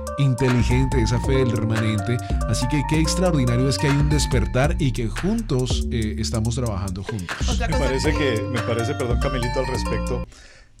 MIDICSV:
0, 0, Header, 1, 4, 480
1, 0, Start_track
1, 0, Tempo, 425532
1, 1033, Time_signature, 4, 2, 24, 8
1, 11551, End_track
2, 0, Start_track
2, 0, Title_t, "Synth bell"
2, 0, Program_c, 0, 98
2, 76, Note_on_c, 0, 86, 81
2, 84, Note_on_c, 0, 74, 59
2, 413, Note_off_c, 0, 86, 0
2, 417, Note_off_c, 0, 74, 0
2, 435, Note_on_c, 0, 82, 76
2, 445, Note_on_c, 0, 94, 63
2, 773, Note_off_c, 0, 82, 0
2, 778, Note_off_c, 0, 94, 0
2, 794, Note_on_c, 0, 81, 79
2, 803, Note_on_c, 0, 93, 66
2, 993, Note_off_c, 0, 81, 0
2, 999, Note_off_c, 0, 93, 0
2, 1034, Note_on_c, 0, 81, 100
2, 1044, Note_on_c, 0, 93, 89
2, 1233, Note_off_c, 0, 81, 0
2, 1239, Note_off_c, 0, 93, 0
2, 1274, Note_on_c, 0, 82, 73
2, 1284, Note_on_c, 0, 94, 59
2, 1474, Note_off_c, 0, 82, 0
2, 1479, Note_off_c, 0, 94, 0
2, 1513, Note_on_c, 0, 84, 87
2, 1522, Note_on_c, 0, 72, 68
2, 1964, Note_off_c, 0, 84, 0
2, 1969, Note_off_c, 0, 72, 0
2, 1993, Note_on_c, 0, 86, 76
2, 2002, Note_on_c, 0, 74, 61
2, 2193, Note_off_c, 0, 86, 0
2, 2198, Note_off_c, 0, 74, 0
2, 2236, Note_on_c, 0, 89, 82
2, 2245, Note_on_c, 0, 77, 68
2, 2686, Note_off_c, 0, 89, 0
2, 2691, Note_off_c, 0, 77, 0
2, 2713, Note_on_c, 0, 86, 84
2, 2722, Note_on_c, 0, 74, 66
2, 2913, Note_off_c, 0, 86, 0
2, 2918, Note_off_c, 0, 74, 0
2, 2955, Note_on_c, 0, 81, 107
2, 2963, Note_on_c, 0, 93, 89
2, 3154, Note_off_c, 0, 81, 0
2, 3159, Note_off_c, 0, 93, 0
2, 3198, Note_on_c, 0, 82, 85
2, 3207, Note_on_c, 0, 94, 68
2, 3396, Note_off_c, 0, 82, 0
2, 3401, Note_off_c, 0, 94, 0
2, 3435, Note_on_c, 0, 84, 83
2, 3443, Note_on_c, 0, 72, 60
2, 3885, Note_off_c, 0, 84, 0
2, 3890, Note_off_c, 0, 72, 0
2, 3917, Note_on_c, 0, 86, 81
2, 3925, Note_on_c, 0, 74, 64
2, 4254, Note_off_c, 0, 86, 0
2, 4258, Note_off_c, 0, 74, 0
2, 4273, Note_on_c, 0, 82, 80
2, 4282, Note_on_c, 0, 94, 59
2, 4611, Note_off_c, 0, 82, 0
2, 4616, Note_off_c, 0, 94, 0
2, 4631, Note_on_c, 0, 81, 86
2, 4640, Note_on_c, 0, 93, 58
2, 4832, Note_off_c, 0, 81, 0
2, 4837, Note_off_c, 0, 93, 0
2, 8711, Note_on_c, 0, 81, 98
2, 8720, Note_on_c, 0, 93, 91
2, 8912, Note_off_c, 0, 81, 0
2, 8917, Note_off_c, 0, 93, 0
2, 8951, Note_on_c, 0, 82, 73
2, 8961, Note_on_c, 0, 94, 60
2, 9151, Note_off_c, 0, 82, 0
2, 9157, Note_off_c, 0, 94, 0
2, 9193, Note_on_c, 0, 84, 86
2, 9201, Note_on_c, 0, 72, 66
2, 9644, Note_off_c, 0, 84, 0
2, 9649, Note_off_c, 0, 72, 0
2, 9673, Note_on_c, 0, 86, 78
2, 9682, Note_on_c, 0, 74, 60
2, 9873, Note_off_c, 0, 86, 0
2, 9878, Note_off_c, 0, 74, 0
2, 9914, Note_on_c, 0, 89, 82
2, 9922, Note_on_c, 0, 77, 66
2, 10365, Note_off_c, 0, 89, 0
2, 10369, Note_off_c, 0, 77, 0
2, 10393, Note_on_c, 0, 86, 90
2, 10403, Note_on_c, 0, 74, 69
2, 10593, Note_off_c, 0, 86, 0
2, 10598, Note_off_c, 0, 74, 0
2, 10631, Note_on_c, 0, 81, 108
2, 10641, Note_on_c, 0, 93, 85
2, 10832, Note_off_c, 0, 81, 0
2, 10837, Note_off_c, 0, 93, 0
2, 10875, Note_on_c, 0, 82, 83
2, 10884, Note_on_c, 0, 94, 69
2, 11074, Note_off_c, 0, 82, 0
2, 11079, Note_off_c, 0, 94, 0
2, 11114, Note_on_c, 0, 84, 83
2, 11124, Note_on_c, 0, 72, 61
2, 11551, Note_off_c, 0, 72, 0
2, 11551, Note_off_c, 0, 84, 0
2, 11551, End_track
3, 0, Start_track
3, 0, Title_t, "808-style bass"
3, 0, Program_c, 1, 38
3, 0, Note_on_c, 1, 38, 100
3, 148, Note_off_c, 1, 38, 0
3, 674, Note_on_c, 1, 26, 101
3, 789, Note_off_c, 1, 26, 0
3, 795, Note_on_c, 1, 26, 102
3, 1025, Note_off_c, 1, 26, 0
3, 1035, Note_on_c, 1, 31, 107
3, 1273, Note_on_c, 1, 34, 96
3, 1290, Note_off_c, 1, 31, 0
3, 1387, Note_off_c, 1, 34, 0
3, 1393, Note_on_c, 1, 43, 101
3, 2548, Note_off_c, 1, 43, 0
3, 2593, Note_on_c, 1, 31, 104
3, 3285, Note_off_c, 1, 31, 0
3, 3313, Note_on_c, 1, 34, 108
3, 4154, Note_on_c, 1, 43, 98
3, 4171, Note_off_c, 1, 34, 0
3, 4333, Note_on_c, 1, 34, 101
3, 4350, Note_off_c, 1, 43, 0
3, 4504, Note_off_c, 1, 34, 0
3, 4512, Note_on_c, 1, 31, 99
3, 4628, Note_off_c, 1, 31, 0
3, 4633, Note_on_c, 1, 31, 103
3, 4864, Note_off_c, 1, 31, 0
3, 4873, Note_on_c, 1, 26, 104
3, 5113, Note_on_c, 1, 29, 96
3, 5129, Note_off_c, 1, 26, 0
3, 5227, Note_off_c, 1, 29, 0
3, 5232, Note_on_c, 1, 26, 106
3, 6193, Note_on_c, 1, 29, 102
3, 6210, Note_off_c, 1, 26, 0
3, 6421, Note_off_c, 1, 29, 0
3, 6432, Note_on_c, 1, 38, 103
3, 7828, Note_off_c, 1, 38, 0
3, 8352, Note_on_c, 1, 26, 101
3, 8468, Note_off_c, 1, 26, 0
3, 8474, Note_on_c, 1, 26, 103
3, 8704, Note_off_c, 1, 26, 0
3, 8713, Note_on_c, 1, 31, 105
3, 8953, Note_on_c, 1, 34, 96
3, 8970, Note_off_c, 1, 31, 0
3, 9067, Note_off_c, 1, 34, 0
3, 9072, Note_on_c, 1, 43, 103
3, 10228, Note_off_c, 1, 43, 0
3, 10272, Note_on_c, 1, 31, 105
3, 10964, Note_off_c, 1, 31, 0
3, 10993, Note_on_c, 1, 34, 104
3, 11551, Note_off_c, 1, 34, 0
3, 11551, End_track
4, 0, Start_track
4, 0, Title_t, "Drums"
4, 78, Note_on_c, 9, 42, 78
4, 191, Note_off_c, 9, 42, 0
4, 431, Note_on_c, 9, 42, 77
4, 544, Note_off_c, 9, 42, 0
4, 554, Note_on_c, 9, 39, 117
4, 667, Note_off_c, 9, 39, 0
4, 674, Note_on_c, 9, 36, 102
4, 786, Note_off_c, 9, 36, 0
4, 795, Note_on_c, 9, 36, 98
4, 799, Note_on_c, 9, 42, 75
4, 908, Note_off_c, 9, 36, 0
4, 911, Note_off_c, 9, 42, 0
4, 1034, Note_on_c, 9, 42, 81
4, 1035, Note_on_c, 9, 36, 120
4, 1147, Note_off_c, 9, 36, 0
4, 1147, Note_off_c, 9, 42, 0
4, 1393, Note_on_c, 9, 36, 90
4, 1397, Note_on_c, 9, 42, 99
4, 1506, Note_off_c, 9, 36, 0
4, 1510, Note_off_c, 9, 42, 0
4, 1757, Note_on_c, 9, 42, 80
4, 1869, Note_off_c, 9, 42, 0
4, 1994, Note_on_c, 9, 39, 108
4, 1997, Note_on_c, 9, 42, 76
4, 2106, Note_off_c, 9, 39, 0
4, 2110, Note_off_c, 9, 42, 0
4, 2235, Note_on_c, 9, 42, 73
4, 2348, Note_off_c, 9, 42, 0
4, 2470, Note_on_c, 9, 42, 67
4, 2583, Note_off_c, 9, 42, 0
4, 2593, Note_on_c, 9, 36, 101
4, 2706, Note_off_c, 9, 36, 0
4, 2718, Note_on_c, 9, 42, 77
4, 2831, Note_off_c, 9, 42, 0
4, 2954, Note_on_c, 9, 42, 80
4, 3066, Note_off_c, 9, 42, 0
4, 3313, Note_on_c, 9, 36, 90
4, 3318, Note_on_c, 9, 42, 104
4, 3426, Note_off_c, 9, 36, 0
4, 3431, Note_off_c, 9, 42, 0
4, 3435, Note_on_c, 9, 42, 86
4, 3547, Note_off_c, 9, 42, 0
4, 3676, Note_on_c, 9, 42, 79
4, 3789, Note_off_c, 9, 42, 0
4, 3917, Note_on_c, 9, 42, 78
4, 4030, Note_off_c, 9, 42, 0
4, 4270, Note_on_c, 9, 42, 74
4, 4383, Note_off_c, 9, 42, 0
4, 4392, Note_on_c, 9, 39, 116
4, 4505, Note_off_c, 9, 39, 0
4, 4512, Note_on_c, 9, 36, 104
4, 4625, Note_off_c, 9, 36, 0
4, 4634, Note_on_c, 9, 36, 98
4, 4637, Note_on_c, 9, 46, 59
4, 4747, Note_off_c, 9, 36, 0
4, 4750, Note_off_c, 9, 46, 0
4, 4872, Note_on_c, 9, 42, 78
4, 4873, Note_on_c, 9, 36, 121
4, 4985, Note_off_c, 9, 42, 0
4, 4986, Note_off_c, 9, 36, 0
4, 5232, Note_on_c, 9, 36, 89
4, 5236, Note_on_c, 9, 42, 99
4, 5345, Note_off_c, 9, 36, 0
4, 5348, Note_off_c, 9, 42, 0
4, 5596, Note_on_c, 9, 42, 77
4, 5708, Note_off_c, 9, 42, 0
4, 5833, Note_on_c, 9, 39, 110
4, 5836, Note_on_c, 9, 42, 78
4, 5945, Note_off_c, 9, 39, 0
4, 5949, Note_off_c, 9, 42, 0
4, 6073, Note_on_c, 9, 42, 75
4, 6186, Note_off_c, 9, 42, 0
4, 6308, Note_on_c, 9, 42, 71
4, 6421, Note_off_c, 9, 42, 0
4, 6432, Note_on_c, 9, 36, 102
4, 6545, Note_off_c, 9, 36, 0
4, 6557, Note_on_c, 9, 42, 79
4, 6670, Note_off_c, 9, 42, 0
4, 6792, Note_on_c, 9, 42, 79
4, 6905, Note_off_c, 9, 42, 0
4, 7157, Note_on_c, 9, 42, 105
4, 7269, Note_off_c, 9, 42, 0
4, 7274, Note_on_c, 9, 42, 82
4, 7387, Note_off_c, 9, 42, 0
4, 7516, Note_on_c, 9, 42, 81
4, 7629, Note_off_c, 9, 42, 0
4, 7757, Note_on_c, 9, 42, 78
4, 7870, Note_off_c, 9, 42, 0
4, 7993, Note_on_c, 9, 37, 95
4, 8106, Note_off_c, 9, 37, 0
4, 8110, Note_on_c, 9, 42, 73
4, 8223, Note_off_c, 9, 42, 0
4, 8233, Note_on_c, 9, 39, 117
4, 8346, Note_off_c, 9, 39, 0
4, 8352, Note_on_c, 9, 36, 104
4, 8465, Note_off_c, 9, 36, 0
4, 8474, Note_on_c, 9, 36, 96
4, 8478, Note_on_c, 9, 42, 78
4, 8587, Note_off_c, 9, 36, 0
4, 8591, Note_off_c, 9, 42, 0
4, 8713, Note_on_c, 9, 36, 121
4, 8713, Note_on_c, 9, 42, 80
4, 8826, Note_off_c, 9, 36, 0
4, 8826, Note_off_c, 9, 42, 0
4, 9072, Note_on_c, 9, 36, 89
4, 9076, Note_on_c, 9, 42, 101
4, 9185, Note_off_c, 9, 36, 0
4, 9189, Note_off_c, 9, 42, 0
4, 9435, Note_on_c, 9, 42, 80
4, 9548, Note_off_c, 9, 42, 0
4, 9672, Note_on_c, 9, 39, 109
4, 9676, Note_on_c, 9, 42, 75
4, 9785, Note_off_c, 9, 39, 0
4, 9789, Note_off_c, 9, 42, 0
4, 9913, Note_on_c, 9, 42, 74
4, 10026, Note_off_c, 9, 42, 0
4, 10149, Note_on_c, 9, 42, 67
4, 10261, Note_off_c, 9, 42, 0
4, 10272, Note_on_c, 9, 36, 101
4, 10385, Note_off_c, 9, 36, 0
4, 10396, Note_on_c, 9, 42, 80
4, 10509, Note_off_c, 9, 42, 0
4, 10633, Note_on_c, 9, 42, 79
4, 10746, Note_off_c, 9, 42, 0
4, 10993, Note_on_c, 9, 36, 85
4, 10997, Note_on_c, 9, 42, 99
4, 11105, Note_off_c, 9, 36, 0
4, 11109, Note_off_c, 9, 42, 0
4, 11114, Note_on_c, 9, 42, 86
4, 11227, Note_off_c, 9, 42, 0
4, 11355, Note_on_c, 9, 42, 79
4, 11468, Note_off_c, 9, 42, 0
4, 11551, End_track
0, 0, End_of_file